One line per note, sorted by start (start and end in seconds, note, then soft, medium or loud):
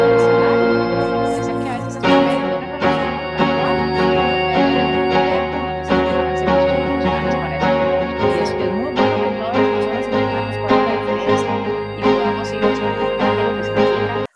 0.00 1.80 A#1 medium
0.00 2.00 A#1 loud
0.00 1.80 A#2 medium
0.00 1.68 F3 medium
0.00 1.80 F3 medium
0.00 1.68 C#4 medium
0.00 1.80 C#4 medium
0.00 2.01 C#4 medium
0.00 2.01 F4 medium
0.00 1.63 A#4 medium
0.00 1.80 C5 medium
0.00 1.66 F5 medium
0.00 2.00 C6 medium
2.03 2.22 D#2 medium
2.03 5.08 D#2 medium
2.03 2.22 D#2 medium
2.03 2.22 F#3 medium
2.03 2.41 F#3 medium
2.03 2.40 C#4 medium
2.03 2.22 C#4 medium
2.03 5.08 F#4 medium
2.03 2.22 A#4 medium
2.03 5.08 C#5 medium
2.03 5.08 A#5 medium
2.23 2.31 D#2 medium
2.23 2.32 F#3 soft
2.23 2.32 C4 soft
2.23 2.31 G#4 soft
2.41 2.50 D#2 soft
2.41 2.51 D#2 medium
2.41 2.50 F#3 soft
2.41 2.51 C#4 soft
2.41 2.49 A#4 soft
2.81 2.89 D#2 medium
2.81 2.99 F#3 medium
2.81 3.00 C#4 medium
2.81 2.99 A#4 medium
3.00 3.09 D#2 medium
3.00 3.08 F#3 soft
3.00 3.09 C4 soft
3.00 3.07 G#4 medium
3.38 3.47 D#2 medium
3.38 3.57 F#3 medium
3.38 3.57 C#4 medium
3.38 3.56 A#4 medium
3.56 3.66 D#2 soft
3.56 3.67 D#2 soft
3.56 3.86 F#3 medium
3.56 3.67 F#3 soft
3.56 3.67 C4 soft
3.56 3.86 C#4 medium
3.56 3.64 G#4 soft
3.76 3.86 D#2 soft
3.76 3.87 F#3 soft
3.76 3.87 C#4 soft
3.76 3.84 A#4 soft
3.95 4.04 D#2 medium
3.95 4.15 F#3 medium
3.95 4.13 A#4 medium
3.99 4.16 C#4 medium
4.14 4.24 D#2 soft
4.14 4.24 F#3 soft
4.14 4.25 C4 soft
4.14 4.22 G#4 medium
4.53 4.63 D#2 medium
4.53 4.72 F#3 medium
4.53 4.73 C#4 medium
4.53 4.71 A#4 medium
4.72 4.81 D#2 soft
4.72 4.82 D#2 soft
4.72 4.82 F#3 soft
4.72 4.81 C4 medium
4.72 4.80 G#4 soft
4.92 5.01 D#2 medium
4.92 5.01 F#3 medium
4.92 5.01 C#4 soft
4.92 5.00 A#4 soft
5.12 5.20 D#2 medium
5.12 8.16 D#2 medium
5.12 5.20 D#2 medium
5.12 5.30 F#3 medium
5.12 5.40 F#3 medium
5.12 5.40 C#4 medium
5.12 5.31 C#4 medium
5.12 8.15 F#4 medium
5.12 5.30 A#4 medium
5.12 8.16 C#5 medium
5.12 8.16 A#5 medium
5.31 5.40 D#2 medium
5.31 5.39 F#3 soft
5.31 5.39 C4 soft
5.31 5.39 G#4 soft
5.50 5.58 D#2 soft
5.50 5.59 D#2 soft
5.50 5.59 F#3 soft
5.50 5.60 C#4 soft
5.50 5.59 A#4 soft
5.88 5.96 D#2 medium
5.88 5.98 D#2 medium
5.88 6.06 F#3 medium
5.88 6.07 C#4 medium
5.88 6.07 A#4 medium
6.07 6.18 D#2 soft
6.07 6.15 F#3 soft
6.07 6.18 C4 soft
6.07 6.15 G#4 medium
6.46 6.56 D#2 medium
6.46 6.64 F#3 medium
6.46 6.65 C#4 medium
6.46 6.65 A#4 medium
6.65 6.73 D#2 soft
6.65 6.74 D#2 soft
6.65 6.93 F#3 medium
6.65 6.74 F#3 soft
6.65 6.76 C4 soft
6.65 6.94 C#4 medium
6.65 6.73 G#4 soft
6.85 6.93 D#2 soft
6.85 6.93 F#3 soft
6.85 6.94 C#4 medium
6.85 6.93 A#4 soft
7.04 7.12 D#2 medium
7.04 7.13 D#2 medium
7.04 7.21 F#3 medium
7.04 7.23 C#4 medium
7.04 7.22 A#4 medium
7.22 7.33 D#2 soft
7.22 7.30 F#3 soft
7.22 7.33 C4 soft
7.22 7.31 G#4 medium
7.61 7.71 D#2 medium
7.61 7.79 F#3 medium
7.61 7.81 C#4 medium
7.61 7.79 A#4 medium
7.79 7.89 D#2 soft
7.79 7.90 D#2 soft
7.79 7.89 F#3 soft
7.79 7.90 C4 medium
7.79 7.87 G#4 soft
7.99 8.08 D#2 soft
7.99 8.08 F#3 medium
7.99 8.09 C#4 medium
7.99 8.07 A#4 soft
8.18 8.27 G#1 medium
8.18 11.27 G#1 medium
8.18 8.27 G#2 medium
8.18 8.37 G#3 medium
8.18 8.48 A#3 medium
8.18 8.48 C4 medium
8.18 8.38 C4 medium
8.18 11.28 G#4 medium
8.18 8.36 A#4 medium
8.18 11.28 C5 medium
8.18 11.23 A#5 medium
8.38 8.47 G#2 soft
8.38 8.47 G#3 soft
8.38 8.47 A#3 soft
8.38 8.46 G#4 soft
8.58 8.66 G#1 soft
8.58 8.66 G#2 soft
8.58 8.66 G#3 soft
8.58 8.67 C4 soft
8.58 8.66 A#4 soft
8.96 9.04 G#1 medium
8.96 9.04 G#2 medium
8.96 9.14 G#3 medium
8.96 9.15 C4 medium
8.96 9.14 A#4 medium
9.15 9.23 G#2 soft
9.15 9.23 G#3 soft
9.15 9.24 A#3 soft
9.15 9.23 G#4 medium
9.54 9.62 G#2 medium
9.54 9.72 G#3 medium
9.54 9.72 C4 medium
9.54 9.72 A#4 medium
9.72 9.81 G#1 soft
9.72 9.81 G#2 medium
9.72 9.82 G#3 soft
9.72 9.80 A#3 soft
9.72 10.02 A#3 medium
9.72 10.02 C4 medium
9.72 9.82 G#4 soft
9.92 10.00 G#2 soft
9.92 10.01 G#3 soft
9.92 10.00 C4 soft
9.92 10.01 A#4 medium
10.11 10.20 G#1 medium
10.11 10.20 G#2 medium
10.11 10.30 G#3 medium
10.11 10.29 C4 medium
10.11 10.30 A#4 medium
10.31 10.39 G#2 soft
10.31 10.39 G#3 medium
10.31 10.40 A#3 soft
10.31 10.39 G#4 soft
10.69 10.77 G#2 medium
10.69 10.87 G#3 medium
10.69 10.87 C4 medium
10.69 10.87 A#4 medium
10.88 10.97 G#1 soft
10.88 10.97 G#2 medium
10.88 10.97 G#3 soft
10.88 10.96 A#3 medium
10.88 10.96 G#4 medium
11.06 11.16 G#2 medium
11.06 11.16 G#3 medium
11.06 11.14 C4 soft
11.06 11.16 A#4 medium
11.26 11.35 G#1 medium
11.26 14.26 G#1 medium
11.26 11.35 G#2 medium
11.26 11.45 G#3 medium
11.26 11.56 A#3 medium
11.26 11.45 C4 medium
11.26 11.56 C4 medium
11.26 14.26 G#4 medium
11.26 11.46 A#4 medium
11.26 14.26 C5 medium
11.26 14.26 A#5 medium
11.46 11.54 G#2 medium
11.46 11.55 G#3 soft
11.46 11.54 A#3 soft
11.46 11.54 G#4 soft
11.64 11.74 G#1 soft
11.64 11.73 G#2 soft
11.64 11.74 G#3 soft
11.64 11.72 C4 soft
11.64 11.75 A#4 soft
12.02 12.11 G#1 medium
12.02 12.13 G#2 medium
12.02 12.22 G#3 medium
12.02 12.21 C4 medium
12.02 12.22 A#4 medium
12.23 12.31 G#2 soft
12.23 12.31 G#3 soft
12.23 12.31 A#3 soft
12.23 12.31 G#4 soft
12.62 12.69 G#2 medium
12.62 12.79 G#3 medium
12.62 12.80 C4 medium
12.62 12.80 A#4 medium
12.80 12.88 G#1 soft
12.80 12.89 G#2 medium
12.80 12.88 G#3 soft
12.80 12.88 A#3 soft
12.80 12.89 G#4 medium
12.84 13.10 A#3 medium
12.84 13.10 C4 medium
13.00 13.07 G#2 soft
13.00 13.09 G#3 soft
13.00 13.08 C4 medium
13.00 13.08 A#4 soft
13.19 13.27 G#1 medium
13.19 13.27 G#2 medium
13.19 13.37 G#3 medium
13.19 13.37 C4 medium
13.19 13.38 A#4 medium
13.38 13.46 G#2 soft
13.38 13.46 G#3 soft
13.38 13.46 A#3 medium
13.38 13.46 G#4 soft
13.76 13.85 G#2 medium
13.76 13.95 G#3 medium
13.76 13.95 C4 medium
13.76 13.96 A#4 medium
13.96 14.04 G#1 soft
13.96 14.04 G#2 medium
13.96 14.04 G#3 medium
13.96 14.04 A#3 medium
13.96 14.06 G#4 medium
14.15 14.23 G#2 soft
14.15 14.23 G#3 soft
14.15 14.23 C4 soft
14.15 14.25 A#4 medium